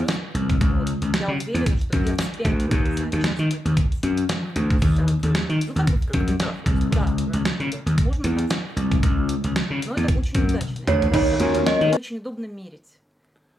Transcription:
0.08 snare loud
0.08 closed hi-hat medium
0.34 0.54 C2 medium
0.34 closed hi-hat medium
0.50 kick medium
0.50 closed hi-hat soft
0.61 0.92 C#2 medium
0.61 kick loud
0.61 closed hi-hat medium
0.87 closed hi-hat medium
1.02 1.11 C#2 medium
1.02 closed hi-hat soft
1.14 muted slap bass stroke soft
1.14 snare loud
1.14 closed hi-hat medium
1.28 1.37 C#3 medium
1.40 closed hi-hat medium
1.54 1.63 E2 medium
1.54 closed hi-hat soft
1.66 kick loud
1.66 closed hi-hat medium
1.81 closed hi-hat soft
1.93 2.12 F#2 medium
1.93 kick medium
1.93 closed hi-hat medium
2.07 closed hi-hat medium
2.18 snare loud
2.18 closed hi-hat medium
2.34 closed hi-hat soft
2.45 2.65 D2 medium
2.45 kick medium
2.45 closed hi-hat medium
2.60 closed hi-hat soft
2.71 3.02 D#2 medium
2.71 kick loud
2.71 closed hi-hat medium
2.86 closed hi-hat soft
2.97 closed hi-hat medium
3.12 3.21 D#2 medium
3.12 closed hi-hat soft
3.24 muted slap bass stroke soft
3.24 snare loud
3.24 closed hi-hat medium
3.39 3.48 D#3 medium
3.39 closed hi-hat soft
3.51 closed hi-hat medium
3.65 3.74 D#2 medium
3.65 closed hi-hat soft
3.77 kick loud
3.77 closed hi-hat medium
3.92 closed hi-hat soft
4.03 4.23 F#2 medium
4.03 closed hi-hat medium
4.17 closed hi-hat medium
4.29 snare loud
4.29 closed hi-hat medium
4.56 4.75 D2 medium
4.56 closed hi-hat medium
4.70 kick medium
4.70 closed hi-hat soft
4.82 5.13 D#2 loud
4.82 kick loud
4.82 closed hi-hat medium
4.96 closed hi-hat soft
5.08 closed hi-hat medium
5.23 5.32 D#2 medium
5.23 closed hi-hat medium
5.35 muted slap bass stroke soft
5.35 snare loud
5.35 closed hi-hat medium
5.49 5.58 D#3 medium
5.49 closed hi-hat soft
5.61 closed hi-hat medium
5.76 5.84 D#2 medium
5.76 closed hi-hat medium
5.87 kick loud
5.87 closed hi-hat loud
6.02 closed hi-hat soft
6.13 6.33 F#2 medium
6.13 kick medium
6.13 closed hi-hat medium
6.28 closed hi-hat medium
6.40 snare loud
6.40 closed hi-hat medium
6.66 6.86 C2 medium
6.66 kick medium
6.66 closed hi-hat medium
6.81 closed hi-hat soft
6.92 7.23 C#2 loud
6.92 kick loud
6.92 closed hi-hat medium
7.07 closed hi-hat soft
7.18 closed hi-hat medium
7.33 7.42 C#2 medium
7.33 closed hi-hat medium
7.45 muted slap bass stroke soft
7.45 snare loud
7.45 closed hi-hat medium
7.60 7.69 C#3 medium
7.60 closed hi-hat soft
7.72 closed hi-hat medium
7.86 7.95 D#2 medium
7.86 closed hi-hat soft
7.98 kick loud
7.98 closed hi-hat medium
8.13 closed hi-hat soft
8.24 8.44 E2 medium
8.24 closed hi-hat medium
8.39 closed hi-hat medium
8.50 snare loud
8.50 closed hi-hat medium
8.76 8.96 C2 medium
8.76 closed hi-hat medium
8.92 kick medium
8.92 closed hi-hat soft
9.03 9.34 C#2 medium
9.03 kick loud
9.03 closed hi-hat medium
9.29 closed hi-hat medium
9.44 9.53 C#2 medium
9.44 closed hi-hat soft
9.56 muted slap bass stroke soft
9.56 snare loud
9.56 closed hi-hat medium
9.70 9.79 C#3 medium
9.82 closed hi-hat medium
9.97 10.06 E2 loud
9.97 closed hi-hat soft
10.08 kick loud
10.08 closed hi-hat medium
10.23 closed hi-hat soft
10.35 10.54 F#2 medium
10.35 kick medium
10.35 closed hi-hat medium
10.49 closed hi-hat medium
10.61 closed hi-hat medium
10.61 high tom medium
10.76 closed hi-hat soft
10.87 11.07 D2 medium
10.87 11.14 C#5 medium
10.87 closed hi-hat medium
10.87 mid tom medium
11.02 closed hi-hat soft
11.02 floor tom medium
11.14 11.33 D#2 loud
11.14 11.23 D#4 loud
11.14 11.68 C#5 loud
11.14 kick loud
11.14 closed hi-hat medium
11.14 crash loud
11.28 closed hi-hat soft
11.40 11.60 D#2 loud
11.40 11.79 C#4 medium
11.40 11.79 F4 medium
11.40 11.79 F#4 medium
11.40 11.80 A#4 medium
11.40 muted clean electric guitar stroke soft
11.40 closed hi-hat medium
11.55 11.62 C#4 medium
11.55 closed hi-hat medium
11.66 11.75 A#3 medium
11.66 11.97 D#5 medium
11.66 muted slap bass stroke soft
11.66 snare loud
11.66 closed hi-hat medium
11.81 11.90 D#3 loud
11.81 muted clean electric guitar stroke soft
11.81 closed hi-hat soft
11.92 11.97 C#4 medium
11.92 11.97 F4 medium
11.92 11.97 F#4 medium
11.92 11.97 A#4 medium
11.92 closed hi-hat medium

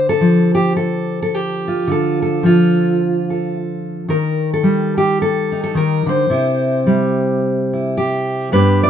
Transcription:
0.00 1.85 D3 medium
0.09 0.53 A4 medium
0.21 2.42 F3 medium
0.55 0.76 G4 medium
0.76 1.20 A4 medium
1.22 1.34 A4 medium
1.34 1.89 G4 medium
1.68 2.44 F4 medium
1.87 4.06 D3 medium
1.92 2.21 A4 medium
2.22 3.00 A4 medium
2.43 4.09 F3 medium
2.43 3.55 F4 medium
3.30 4.06 A4 soft
4.08 5.73 D#3 medium
4.08 4.53 A#4 medium
4.53 4.97 A4 medium
4.63 6.86 G3 medium
4.97 5.21 G4 medium
5.22 5.62 A4 medium
5.52 6.28 D#4 soft
5.64 5.76 A4 medium
5.75 6.06 D#3 medium
5.75 6.08 A#4 medium
6.06 6.29 D3 medium
6.06 7.97 C5 medium
6.30 8.52 C3 medium
6.30 7.72 E4 soft
6.86 8.50 G3 medium
7.73 8.50 E4 soft
7.97 8.52 G4 medium
8.52 8.89 G2 medium
8.52 8.89 B3 soft
8.52 8.89 D4 soft
8.52 8.89 G4 soft
8.52 8.83 B4 medium
8.83 8.89 D5 medium

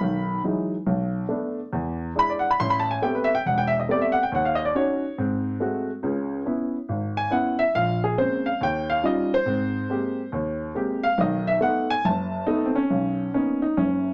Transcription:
0.00 0.38 B1 medium
0.00 0.38 D#3 medium
0.00 0.41 B5 loud
0.44 0.73 E3 medium
0.44 0.73 F#3 soft
0.44 0.74 G#3 medium
0.44 0.74 D#4 medium
0.87 1.24 B1 medium
1.29 1.59 A3 soft
1.29 1.59 B3 soft
1.29 1.59 D4 medium
1.73 2.10 E2 medium
2.15 2.45 G#3 medium
2.15 2.45 D4 soft
2.15 2.45 E4 medium
2.15 2.31 B5 loud
2.30 2.43 D5 medium
2.39 2.49 F#5 medium
2.51 2.58 B5 loud
2.60 2.97 A1 medium
2.60 2.73 C6 loud
2.70 2.85 B5 medium
2.80 2.90 A5 loud
2.91 3.00 G#5 medium
3.02 3.31 A3 medium
3.02 3.31 B3 soft
3.02 3.32 C4 soft
3.02 3.32 G4 medium
3.02 3.16 G5 medium
3.15 3.29 B4 medium
3.24 3.34 E5 loud
3.35 3.43 G5 loud
3.46 3.83 E1 medium
3.46 3.59 F#5 medium
3.58 3.72 G5 loud
3.67 3.77 E5 loud
3.80 3.87 D#5 medium
3.89 4.18 A3 medium
3.89 4.18 B3 medium
3.89 4.18 C4 soft
3.89 4.18 G4 medium
3.89 4.03 D5 medium
4.01 4.15 E5 medium
4.12 4.21 F#5 loud
4.23 4.30 G5 medium
4.32 4.68 D#2 medium
4.32 4.46 F#5 medium
4.45 4.58 F5 medium
4.55 4.64 D#5 loud
4.65 4.73 D5 medium
4.75 5.03 C#4 medium
4.75 5.04 D#4 medium
4.75 5.04 F#4 medium
4.75 5.15 C#5 medium
5.18 5.55 G#2 medium
5.18 5.55 C4 medium
5.60 5.89 G#3 medium
5.60 5.89 A3 soft
5.60 5.90 C4 soft
5.60 5.90 F#4 medium
6.03 6.40 C#2 medium
6.03 6.40 C#3 medium
6.46 6.75 B3 medium
6.46 6.75 C#4 soft
6.46 6.75 E4 medium
6.89 7.26 G#1 medium
7.17 7.32 G#5 loud
7.30 7.60 B3 medium
7.30 7.61 C#4 soft
7.30 7.61 E4 medium
7.30 7.59 F#5 medium
7.59 7.74 E5 loud
7.75 8.12 A#1 medium
7.75 8.02 F5 loud
8.04 8.18 G#4 medium
8.18 8.47 G#3 medium
8.18 8.47 A#3 soft
8.18 8.47 C4 medium
8.18 8.48 C#4 medium
8.18 8.45 C5 medium
8.46 8.60 F5 loud
8.61 8.98 D#2 medium
8.61 8.89 G5 loud
8.90 9.04 F5 loud
9.03 9.33 G3 medium
9.03 9.33 C#4 medium
9.03 9.33 D#4 soft
9.03 9.33 F4 medium
9.03 9.32 D#5 medium
9.34 10.30 C5 loud
9.46 9.83 G#2 medium
9.46 9.83 C4 medium
9.89 10.19 G#3 medium
9.89 10.19 A#3 soft
9.89 10.19 C4 medium
9.89 10.20 G4 medium
10.32 10.70 D#2 medium
10.75 11.05 G#3 medium
10.75 11.05 A#3 medium
10.75 11.05 C4 medium
10.75 11.05 G4 medium
11.03 11.18 F5 loud
11.18 11.56 B1 medium
11.18 11.56 D#3 medium
11.18 11.47 D#5 medium
11.47 11.62 E5 loud
11.61 11.91 A3 medium
11.61 11.91 B3 medium
11.61 11.91 D#4 medium
11.61 11.89 F#5 medium
11.90 12.05 G#5 loud
12.05 12.42 F#1 medium
12.05 12.80 A5 loud
12.47 12.77 A3 medium
12.47 12.78 B3 medium
12.47 12.67 D#4 medium
12.65 12.75 C4 medium
12.75 13.33 C#4 medium
12.90 13.28 B1 medium
13.34 13.63 A#3 soft
13.34 13.64 B3 soft
13.34 13.63 C#4 medium
13.34 13.61 D#4 medium
13.62 13.78 D#4 medium
13.77 14.13 F#1 medium
13.77 14.13 C#4 medium

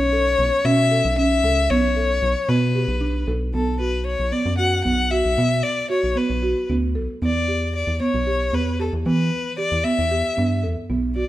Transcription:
0.00 0.35 B1 medium
0.00 0.67 C#5 medium
0.13 0.52 A4 medium
0.39 0.51 B1 medium
0.65 1.02 B2 medium
0.65 0.85 C#4 medium
0.65 1.17 E5 medium
0.91 1.11 A4 medium
1.05 1.41 B1 medium
1.18 1.38 C#4 medium
1.18 1.72 E5 medium
1.44 1.68 C#2 loud
1.44 1.64 A4 medium
1.70 2.19 B1 medium
1.70 1.90 B3 medium
1.70 2.50 C#5 medium
1.96 2.36 A4 medium
2.22 2.35 B1 medium
2.49 2.86 B2 medium
2.49 2.69 B3 medium
2.49 3.28 B4 medium
2.75 2.95 G4 medium
2.88 3.25 B1 medium
3.01 3.21 D4 medium
3.27 3.52 B1 medium
3.27 3.47 A4 medium
3.54 4.16 B1 medium
3.54 3.74 B3 medium
3.54 3.79 A4 medium
3.80 4.20 F#4 medium
3.80 4.05 B4 medium
4.06 4.33 C#5 medium
4.19 4.32 B1 medium
4.32 4.52 B3 medium
4.32 4.57 D5 medium
4.45 4.83 F#2 medium
4.58 4.79 F#4 medium
4.58 4.83 F#5 medium
4.84 5.22 B1 medium
4.84 5.05 B3 medium
4.84 5.12 F#5 medium
5.11 5.31 F#4 medium
5.11 5.65 E5 medium
5.25 5.37 B1 medium
5.38 5.63 B2 medium
5.38 5.78 B3 medium
5.63 5.90 D5 medium
5.90 6.10 F#4 medium
5.90 6.18 C#5 medium
6.04 6.16 B1 medium
6.16 6.36 B3 medium
6.16 6.69 B4 medium
6.30 6.54 B1 medium
6.43 6.63 F#4 medium
6.69 6.97 D2 medium
6.69 6.89 B3 medium
6.95 7.08 B1 medium
6.95 7.15 A4 medium
7.22 7.84 E2 medium
7.22 7.42 B3 medium
7.22 7.72 D5 medium
7.48 7.88 G4 medium
7.75 7.99 D5 medium
7.87 8.00 E2 medium
8.01 8.20 B3 medium
8.01 8.56 C#5 medium
8.14 8.51 B1 medium
8.27 8.47 G4 medium
8.53 8.90 E2 medium
8.53 8.73 B3 medium
8.53 8.80 B4 medium
8.79 8.99 G4 medium
8.79 8.92 A4 medium
8.93 9.05 E2 medium
9.06 9.30 E3 medium
9.06 9.45 B3 medium
9.06 9.55 B4 medium
9.58 9.78 G4 medium
9.58 9.86 D5 medium
9.72 9.84 E2 medium
9.84 10.04 B3 medium
9.84 10.63 E5 medium
9.99 10.23 E2 medium
10.11 10.31 G4 medium
10.37 10.66 G2 medium
10.37 10.57 B3 medium
10.63 10.76 E2 medium
10.63 10.83 A4 medium
10.90 11.28 B1 medium
10.90 11.09 B3 medium
11.16 11.28 F#4 medium
11.16 11.28 D5 medium

